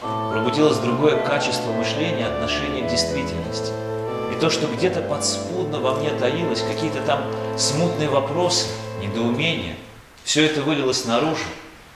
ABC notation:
X:1
M:3/4
L:1/16
Q:1/4=87
K:Am
V:1 name="Flute"
d'2 f' e' d'2 c' b e f g f | e2 d c d2 e2 e2 B2 | A8- A2 z2 | A12- |
A12 |]
V:2 name="Violin"
A4 F4 A4 | c4 d4 B4 | c4 d2 c B c2 d2 | C12- |
C12 |]
V:3 name="Pipe organ"
A,,4 [C,A,DF]4 [B,,A,DF]4 | [A,,A,CE]4 [D,,A,DF]4 [E,,^G,B,E]4 | A,,4 [B,,A,CE]4 [G,,A,CE]4 | [A,,A,CEc]12- |
[A,,A,CEc]12 |]
V:4 name="Bassoon" clef=bass
A,,4 C,4 B,,4 | A,,4 D,,4 E,,4 | A,,4 B,,4 G,,4 | A,,12- |
A,,12 |]